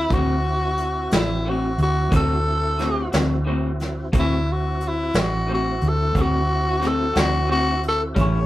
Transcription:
0.00 0.15 E4 medium
0.09 1.07 D2 medium
0.09 0.31 D3 medium
0.09 0.31 A3 medium
0.09 4.09 C4 medium
0.09 4.09 E4 medium
0.09 4.09 F#4 medium
0.09 kick loud
0.09 closed hi-hat medium
0.13 0.32 C4 medium
0.13 0.32 F#4 medium
0.13 1.13 F#4 medium
0.78 closed hi-hat medium
1.11 1.75 A1 medium
1.11 1.51 E4 medium
1.11 snare medium
1.11 closed hi-hat medium
1.45 1.65 D3 soft
1.45 1.66 A3 soft
1.45 1.66 C4 medium
1.45 1.67 F#4 medium
1.45 1.81 F#4 medium
1.78 2.09 D2 medium
1.78 closed hi-hat medium
1.83 2.12 F#4 medium
2.11 3.09 D2 medium
2.11 2.31 D3 medium
2.11 2.32 A3 medium
2.11 2.32 C4 medium
2.11 2.33 F#4 medium
2.11 kick loud
2.11 closed hi-hat medium
2.16 3.11 A4 medium
2.78 2.99 D3 soft
2.78 3.00 A3 medium
2.78 3.00 C4 medium
2.78 3.00 F#4 medium
2.78 snare soft
2.78 closed hi-hat medium
3.12 4.10 D2 medium
3.12 3.34 A3 soft
3.12 3.33 C4 soft
3.12 3.33 F#4 medium
3.12 snare medium
3.12 closed hi-hat medium
3.45 3.66 D3 medium
3.45 3.67 A3 medium
3.45 3.67 C4 medium
3.45 3.67 F#4 medium
3.80 snare soft
3.80 closed hi-hat medium
4.12 5.10 D2 loud
4.12 4.33 D3 medium
4.12 4.34 A3 medium
4.12 4.34 C4 medium
4.12 8.14 C4 medium
4.12 8.13 E4 medium
4.12 8.14 F#4 medium
4.12 4.34 F#4 medium
4.12 kick loud
4.12 closed hi-hat medium
4.19 4.54 E4 medium
4.52 4.90 F#4 medium
4.81 closed hi-hat medium
4.88 5.21 E4 medium
5.14 5.78 A1 medium
5.14 snare loud
5.14 closed hi-hat medium
5.20 5.50 F#4 medium
5.47 5.68 D3 soft
5.47 5.68 A3 medium
5.47 5.69 C4 soft
5.47 5.69 F#4 medium
5.54 5.90 F#4 medium
5.81 6.13 D2 medium
5.81 closed hi-hat soft
5.88 6.23 A4 medium
6.15 7.12 D2 loud
6.15 6.35 D3 medium
6.15 6.36 A3 medium
6.15 6.36 C4 medium
6.15 6.37 F#4 medium
6.15 kick loud
6.15 closed hi-hat medium
6.21 6.88 F#4 medium
6.79 7.01 D3 medium
6.79 7.02 A3 soft
6.79 7.02 C4 medium
6.79 7.03 F#4 medium
6.79 snare soft
6.79 closed hi-hat medium
6.87 7.18 A4 medium
7.14 8.13 D2 medium
7.14 7.37 A3 soft
7.14 7.36 C4 soft
7.14 7.35 F#4 medium
7.14 snare medium
7.14 closed hi-hat medium
7.19 7.49 F#4 medium
7.47 7.69 D3 soft
7.47 7.70 A3 soft
7.47 7.70 C4 soft
7.47 7.71 F#4 medium
7.52 7.82 F#4 medium
7.83 closed hi-hat medium
7.88 8.03 A4 medium
8.15 8.46 A1 medium
8.15 8.36 A2 medium
8.15 8.36 G3 medium
8.15 8.46 A3 medium
8.15 8.37 C#4 medium
8.15 8.46 C#4 medium
8.15 8.37 E4 medium
8.15 8.46 G4 medium
8.15 kick loud
8.15 closed hi-hat medium
8.22 8.46 C#5 medium

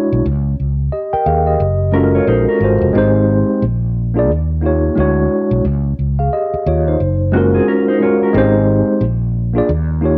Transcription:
0.00 0.13 G#3 medium
0.00 0.14 D4 medium
0.00 0.14 E4 medium
0.00 0.15 F#4 medium
0.00 0.16 C#5 loud
0.13 0.24 B1 medium
0.26 0.55 C#2 medium
0.60 0.89 C#2 medium
0.92 1.12 G4 soft
0.92 1.12 D#5 medium
1.13 1.26 A#4 medium
1.13 1.26 G5 medium
1.13 muted fretless electric bass stroke soft
1.26 1.55 D#2 medium
1.26 1.46 G#4 medium
1.26 1.45 F5 medium
1.47 1.79 G4 soft
1.47 1.79 D#5 medium
1.60 2.18 F#1 medium
1.92 2.47 G#3 medium
1.92 2.47 C#4 medium
1.92 2.13 C#4 medium
1.92 2.48 F4 medium
1.92 2.49 F#4 medium
1.92 2.13 A#4 medium
1.97 2.03 A4 medium
2.04 2.53 A#4 medium
2.15 2.28 F4 medium
2.15 2.27 C#5 medium
2.27 2.45 A#1 medium
2.27 2.47 D#4 medium
2.27 2.47 C5 medium
2.49 2.93 C#4 medium
2.49 2.93 A#4 medium
2.59 2.78 G#1 medium
2.59 2.87 G#3 medium
2.59 2.88 C#4 medium
2.59 2.89 F4 medium
2.63 2.89 F#4 medium
2.63 2.90 C5 medium
2.81 2.93 F1 medium
2.93 3.42 G#1 loud
2.93 3.61 G#3 medium
2.93 3.62 C4 medium
2.93 3.62 D#4 medium
2.93 3.63 G4 medium
2.98 3.64 C5 loud
3.62 4.30 A#1 medium
4.14 4.28 A#3 medium
4.14 4.29 D4 medium
4.14 4.30 F4 medium
4.14 4.30 G#4 medium
4.19 4.31 D5 medium
4.30 4.88 D#2 medium
4.61 4.96 A#3 medium
4.61 4.96 D#4 medium
4.61 4.97 F4 medium
4.61 4.98 G4 medium
4.66 4.98 C#5 medium
4.95 5.26 D2 medium
4.95 5.53 G#3 medium
4.95 5.53 D4 medium
4.95 5.54 E4 medium
4.95 5.55 F#4 medium
5.00 5.55 C#5 medium
5.51 5.63 B1 medium
5.65 5.94 C#2 medium
5.99 6.28 C#2 medium
6.19 6.32 G#4 soft
6.19 6.31 F5 medium
6.33 6.65 G4 medium
6.33 6.64 D#5 medium
6.54 muted fretless electric bass stroke medium
6.66 6.95 D#2 medium
6.66 6.86 F4 medium
6.66 6.85 C#5 medium
6.88 7.19 D#4 soft
6.88 7.19 C5 medium
7.00 7.58 F#1 medium
7.32 7.87 G#3 medium
7.32 7.53 A#3 medium
7.32 7.88 C#4 medium
7.32 7.88 F4 medium
7.32 7.52 F#4 medium
7.32 7.88 F#4 medium
7.37 7.89 A#4 medium
7.54 7.67 C4 medium
7.54 7.66 G#4 medium
7.68 7.87 C#4 medium
7.68 7.86 A#4 medium
7.88 8.01 D#4 medium
7.88 8.00 C5 medium
8.00 8.27 G#3 medium
8.00 8.28 C#4 medium
8.00 8.28 F4 medium
8.00 8.21 F4 medium
8.00 8.21 C#5 medium
8.04 8.29 F#4 medium
8.04 8.30 A#4 medium
8.23 8.54 C#4 soft
8.23 8.54 A#4 medium
8.33 8.81 G#1 loud
8.33 9.01 G#3 loud
8.33 9.01 C4 medium
8.33 9.02 D#4 loud
8.33 9.03 G4 medium
8.38 9.03 C5 loud
9.01 9.60 A#1 medium
9.54 9.68 A#3 medium
9.54 9.69 D4 medium
9.54 9.69 F4 medium
9.54 9.69 G#4 medium
9.58 9.70 D5 medium
9.69 10.18 D#2 medium
10.01 10.18 A#3 medium
10.01 10.18 D#4 medium
10.01 10.18 F4 medium
10.01 10.18 G4 medium
10.06 10.18 C#5 medium

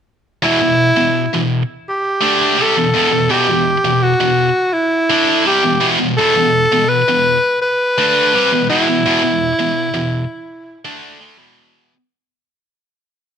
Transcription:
0.42 0.59 E2 loud
0.42 0.59 B2 loud
0.42 1.47 E4 loud
0.62 0.90 E2 medium
0.62 0.90 B2 medium
0.97 1.25 E2 medium
0.97 1.25 B2 medium
1.33 1.61 E2 medium
1.33 1.61 B2 medium
1.89 2.63 G4 medium
2.21 2.56 D3 medium
2.21 2.56 A3 medium
2.21 2.56 D4 loud
2.57 2.74 C3 medium
2.57 2.74 G3 loud
2.62 3.32 A4 medium
2.77 2.93 E2 medium
2.77 2.93 B2 medium
2.94 3.10 E2 loud
2.94 3.10 B2 loud
3.11 3.28 E2 medium
3.11 3.29 B2 medium
3.29 3.46 E2 medium
3.29 3.46 B2 loud
3.29 4.05 G4 loud
3.48 3.77 E2 medium
3.48 3.76 B2 medium
3.84 4.12 E2 medium
3.84 4.13 B2 medium
4.03 4.75 F#4 loud
4.20 4.48 E2 medium
4.20 4.49 B2 medium
4.73 5.45 E4 medium
5.10 5.44 D3 loud
5.10 5.45 A3 medium
5.10 5.45 D4 loud
5.45 5.62 C3 loud
5.45 5.62 G3 loud
5.45 5.88 G4 loud
5.63 5.80 E2 medium
5.63 5.81 B2 medium
5.81 5.98 E2 loud
5.81 5.98 B2 loud
5.99 6.17 E2 medium
5.99 6.17 B2 medium
6.17 6.35 E2 loud
6.17 6.35 B2 loud
6.17 6.90 A4 loud
6.36 6.64 E2 medium
6.36 6.64 B2 medium
6.72 7.00 E2 medium
6.72 7.00 B2 medium
6.89 7.61 B4 loud
7.08 7.36 E2 medium
7.08 7.37 B2 medium
7.62 8.65 B4 loud
7.98 8.32 D3 medium
7.98 8.32 A3 medium
7.98 8.33 D4 loud
8.34 8.50 C3 medium
8.34 8.51 G3 loud
8.52 8.69 E2 medium
8.52 8.69 B2 medium
8.69 8.86 E2 loud
8.69 8.87 B2 loud
8.69 10.81 E4 loud
8.88 9.04 E2 medium
8.88 9.05 B2 medium
9.06 9.22 E2 loud
9.06 9.23 B2 loud
9.23 9.52 E2 medium
9.23 9.52 B2 medium
9.59 9.88 E2 medium
9.59 9.88 B2 medium
9.94 10.23 E2 medium
9.94 10.23 B2 medium
10.85 11.19 D3 loud
10.85 11.19 A3 medium
10.85 11.20 D4 medium
11.20 11.38 D3 medium
11.20 11.38 A3 loud
11.38 11.91 E2 medium
11.38 11.92 B2 loud
11.38 11.92 E3 medium

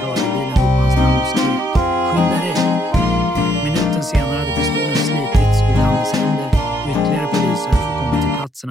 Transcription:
0.00 0.17 F3 medium
0.00 0.18 G#3 medium
0.00 0.57 F4 medium
0.16 0.48 G3 medium
0.16 0.38 G3 medium
0.16 0.38 A#3 medium
0.16 0.52 A#3 medium
0.16 0.38 D4 soft
0.16 0.38 D#4 medium
0.16 snare medium
0.16 ride soft
0.51 0.57 D4 medium
0.55 1.08 C2 loud
0.55 0.94 G3 medium
0.55 0.94 C4 loud
0.55 1.76 G4 medium
0.55 kick medium
0.55 ride soft
0.95 1.17 G3 medium
0.95 1.17 A#3 medium
0.95 1.33 C4 medium
0.95 1.18 C4 medium
0.95 1.37 D#4 loud
0.95 1.18 D#4 medium
0.95 ride soft
1.34 1.56 G3 medium
1.34 1.56 A#3 medium
1.34 1.56 C4 medium
1.34 1.57 D#4 medium
1.34 1.58 F4 medium
1.34 snare medium
1.34 ride soft
1.56 1.75 D#4 medium
1.56 1.76 G4 medium
1.74 2.27 F2 medium
1.74 2.13 C4 medium
1.74 2.16 F4 loud
1.74 2.93 G#4 medium
1.74 kick medium
1.74 ride medium
2.14 2.37 F3 medium
2.14 2.37 G#3 medium
2.14 2.35 C4 medium
2.14 2.37 C4 medium
2.14 2.36 D#4 loud
2.14 ride soft
2.18 2.37 D#4 medium
2.34 2.53 A#3 medium
2.34 2.53 D4 medium
2.52 2.91 C4 medium
2.52 2.95 D#4 loud
2.52 snare medium
2.52 ride soft
2.57 2.77 F3 medium
2.57 2.76 G#3 medium
2.57 2.77 C4 medium
2.57 2.77 D#4 medium
2.92 3.21 A#1 medium
2.92 3.50 A#3 medium
2.92 3.50 F4 loud
2.92 3.31 F4 medium
2.92 kick medium
2.92 ride soft
2.96 3.28 F3 medium
2.96 3.28 G#3 medium
2.96 3.28 A#3 medium
2.96 3.28 D#4 medium
3.34 3.87 A#1 medium
3.34 3.57 F3 medium
3.34 3.57 G#3 soft
3.34 3.57 A#3 medium
3.34 3.57 D4 medium
3.34 3.91 F4 medium
3.34 ride soft
3.54 3.74 A#3 medium
3.54 3.75 D4 medium
3.75 3.96 F3 medium
3.75 3.96 G#3 medium
3.75 4.12 A#3 medium
3.75 3.97 A#3 medium
3.75 3.96 D4 medium
3.75 4.16 D#4 medium
3.75 snare medium
3.75 ride soft
4.13 4.67 D#2 medium
4.13 4.43 A#3 medium
4.13 4.46 D4 loud
4.13 5.33 A#4 loud
4.13 kick medium
4.13 ride medium
4.45 4.74 G3 medium
4.45 4.77 A#3 medium
4.55 4.77 D#3 medium
4.55 4.77 G3 soft
4.55 4.77 A#3 medium
4.55 4.77 D4 medium
4.55 ride soft
4.74 4.93 F3 medium
4.74 4.95 G#3 medium
4.94 5.16 D#3 medium
4.94 5.02 G3 medium
4.94 5.16 G3 medium
4.94 5.02 A#3 medium
4.94 5.16 A#3 medium
4.94 5.16 D4 medium
4.94 snare medium
4.94 ride soft
5.00 5.08 G#3 medium
5.08 5.33 G3 medium
5.08 5.35 A#3 medium
5.32 5.86 G#1 medium
5.32 5.71 G#3 medium
5.32 5.75 C4 medium
5.32 6.52 G#4 medium
5.32 kick medium
5.32 ride soft
5.74 5.95 D#3 medium
5.74 5.95 G3 soft
5.74 5.96 G#3 medium
5.74 6.12 C4 medium
5.74 5.96 C4 medium
5.74 6.13 D#4 loud
5.74 ride soft
6.13 6.34 D#3 medium
6.13 6.34 G3 soft
6.13 6.34 G#3 medium
6.13 6.51 C4 medium
6.13 6.34 C4 medium
6.13 6.55 D#4 medium
6.13 snare medium
6.13 ride soft
6.53 7.05 A#1 medium
6.53 6.82 A#3 medium
6.53 6.85 D4 loud
6.53 6.94 F4 medium
6.53 kick medium
6.53 ride medium
6.85 6.93 G3 medium
6.85 6.94 A#3 medium
6.93 7.15 F3 medium
6.93 7.13 G#3 medium
6.93 7.15 G#3 medium
6.93 7.15 A#3 medium
6.93 7.15 C4 medium
6.93 7.15 D4 medium
6.93 7.76 G#4 medium
6.93 ride soft
7.13 8.44 A#3 medium
7.13 8.44 D4 medium
7.32 7.54 F3 medium
7.32 7.53 G#3 medium
7.32 7.54 A#3 medium
7.32 7.54 D4 medium
7.32 snare medium
7.32 ride soft
7.72 8.26 D#2 medium
7.72 8.12 G4 medium
7.72 kick medium
7.72 ride soft
8.12 8.34 D#3 medium
8.12 8.34 G3 medium
8.12 8.34 A#3 medium
8.12 8.34 D4 medium
8.12 8.44 F4 medium
8.12 ride soft

